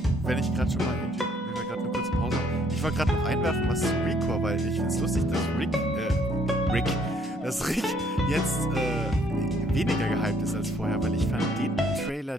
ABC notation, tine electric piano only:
X:1
M:4/4
L:1/16
Q:1/4=79
K:Emix
V:1 name="Tine electric piano"
z [F,G,B,D]3 z [F,G,B,D]3 z [F,G,B,D]3 z [F,G,B,D]3 | z [F,G,B,D]3 z [F,G,B,D]3 z [F,G,B,D]3 z [F,G,B,D]3 | z [F,A,C^D]3 z [F,A,CD]3 z [F,A,CD]3 z [^D,A,CD]3 | z [=G,B,CE]3 z [G,B,CE]3 z [G,B,CE]3 z [G,B,CE]3 |]